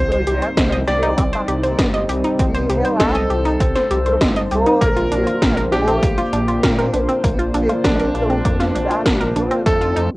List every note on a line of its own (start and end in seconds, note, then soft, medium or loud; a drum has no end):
0.00 0.23 C2 loud
0.00 4.78 G3 medium
0.00 0.10 C4 loud
0.00 4.78 C4 medium
0.00 4.78 D#4 medium
0.00 0.76 C5 medium
0.00 10.12 C5 medium
0.12 0.25 C5 medium
0.12 closed hi-hat soft
0.27 0.40 C2 medium
0.27 0.41 G4 medium
0.27 closed hi-hat medium
0.42 0.50 C5 medium
0.42 closed hi-hat soft
0.57 0.83 C2 medium
0.57 0.71 D#5 medium
0.57 kick loud
0.57 snare loud
0.57 closed hi-hat medium
0.72 0.86 D#5 loud
0.72 closed hi-hat soft
0.88 1.14 C2 medium
0.88 1.02 G4 medium
0.88 1.97 D5 medium
0.88 snare soft
0.88 closed hi-hat soft
1.03 1.17 D#4 loud
1.03 closed hi-hat soft
1.18 1.31 C2 medium
1.18 1.31 C4 loud
1.18 kick loud
1.18 closed hi-hat medium
1.33 1.47 C5 loud
1.33 closed hi-hat soft
1.48 1.75 C2 medium
1.48 1.62 G4 medium
1.48 closed hi-hat medium
1.63 1.72 C5 medium
1.63 closed hi-hat soft
1.79 2.05 G1 medium
1.79 1.93 D#5 medium
1.79 kick loud
1.79 snare loud
1.79 closed hi-hat loud
1.94 2.07 D#5 loud
1.94 closed hi-hat soft
2.09 2.22 C2 medium
2.09 2.23 G4 medium
2.09 closed hi-hat medium
2.24 2.39 D#4 medium
2.24 closed hi-hat soft
2.39 2.65 C2 medium
2.39 2.53 C4 loud
2.39 kick loud
2.39 closed hi-hat medium
2.54 2.68 C5 loud
2.54 closed hi-hat soft
2.69 2.83 C2 medium
2.69 2.83 G4 medium
2.69 closed hi-hat medium
2.85 2.93 C5 medium
2.85 closed hi-hat soft
3.00 3.26 C2 loud
3.00 4.70 A4 medium
3.00 3.14 D#5 medium
3.00 kick loud
3.00 snare loud
3.00 closed hi-hat medium
3.15 3.29 D#5 loud
3.15 closed hi-hat soft
3.30 3.56 C2 medium
3.30 3.44 G4 medium
3.30 closed hi-hat soft
3.45 3.60 D#4 loud
3.45 closed hi-hat soft
3.60 3.73 C2 medium
3.60 3.74 C4 loud
3.60 kick loud
3.60 closed hi-hat medium
3.76 3.89 C5 loud
3.76 snare soft
3.76 closed hi-hat soft
3.90 4.17 C2 medium
3.90 4.04 G4 medium
3.90 closed hi-hat medium
4.06 4.14 C5 medium
4.06 closed hi-hat soft
4.21 4.47 G1 medium
4.21 4.35 D#5 medium
4.21 kick loud
4.21 snare loud
4.21 closed hi-hat medium
4.36 4.50 D#5 loud
4.36 closed hi-hat soft
4.51 4.64 C2 medium
4.51 4.66 G4 medium
4.51 closed hi-hat medium
4.66 4.81 D#4 loud
4.66 closed hi-hat soft
4.81 5.08 A#1 medium
4.81 4.95 A#3 loud
4.81 9.62 A#3 medium
4.81 9.62 D4 medium
4.81 10.12 F4 medium
4.81 5.60 A#4 medium
4.81 kick loud
4.81 closed hi-hat medium
4.97 5.10 F4 loud
4.97 closed hi-hat soft
5.12 5.25 A#1 medium
5.12 5.25 D4 medium
5.12 closed hi-hat medium
5.27 5.35 F4 medium
5.27 closed hi-hat soft
5.42 5.68 A#1 loud
5.42 5.56 A#4 medium
5.42 kick loud
5.42 snare loud
5.42 closed hi-hat medium
5.57 5.71 A#4 loud
5.57 closed hi-hat soft
5.72 5.99 A#1 medium
5.72 5.87 D4 medium
5.72 6.81 G4 medium
5.72 snare soft
5.72 closed hi-hat soft
5.88 6.02 C4 loud
5.88 closed hi-hat soft
6.03 6.16 A#1 medium
6.03 6.16 A#3 loud
6.03 kick loud
6.03 closed hi-hat medium
6.18 6.31 F4 loud
6.18 closed hi-hat soft
6.33 6.59 A#1 medium
6.33 6.47 D4 medium
6.33 closed hi-hat medium
6.48 6.56 F4 medium
6.48 closed hi-hat soft
6.63 6.90 A#2 medium
6.63 6.77 A#4 medium
6.63 kick loud
6.63 snare loud
6.63 closed hi-hat medium
6.78 6.92 A#4 loud
6.78 closed hi-hat soft
6.93 7.07 A#1 loud
6.93 7.08 D4 medium
6.93 closed hi-hat medium
7.09 7.23 C4 loud
7.09 closed hi-hat soft
7.24 7.50 A#1 loud
7.24 7.37 A#3 loud
7.24 kick loud
7.24 closed hi-hat medium
7.39 7.53 F4 loud
7.39 closed hi-hat soft
7.54 7.67 A#1 medium
7.54 7.68 D4 medium
7.54 closed hi-hat medium
7.69 7.78 F4 medium
7.69 closed hi-hat soft
7.84 8.11 A#1 loud
7.84 9.54 D4 medium
7.84 7.98 A#4 medium
7.84 kick loud
7.84 snare loud
7.84 closed hi-hat medium
7.99 8.13 A#4 loud
7.99 closed hi-hat soft
8.15 8.41 A#1 medium
8.15 8.29 D4 medium
8.15 closed hi-hat soft
8.30 8.44 C4 loud
8.30 closed hi-hat soft
8.45 8.71 F2 medium
8.45 8.59 A#3 loud
8.45 kick loud
8.45 closed hi-hat medium
8.60 8.74 F4 loud
8.60 snare soft
8.60 closed hi-hat soft
8.75 8.89 A#1 medium
8.75 8.89 D4 medium
8.75 closed hi-hat medium
8.90 8.99 F4 medium
8.90 closed hi-hat soft
9.06 9.32 A#1 medium
9.06 9.19 A#4 medium
9.06 kick loud
9.06 snare loud
9.06 closed hi-hat medium
9.21 9.34 A#4 loud
9.21 closed hi-hat soft
9.36 9.49 A#1 medium
9.36 9.50 D4 medium
9.36 closed hi-hat medium
9.51 9.66 C4 medium
9.51 closed hi-hat soft
9.66 9.93 F2 loud
9.66 9.80 A3 loud
9.66 10.12 A3 medium
9.66 10.12 D#4 medium
9.66 10.12 A4 medium
9.66 kick loud
9.66 closed hi-hat medium
9.81 9.95 F4 loud
9.81 closed hi-hat soft
9.96 10.10 F2 medium
9.96 10.10 D#4 medium
9.96 closed hi-hat medium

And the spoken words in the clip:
projeto nasceu a partir de relatos de professores, de educadores que me perguntam e que me indagam, Jonathan, como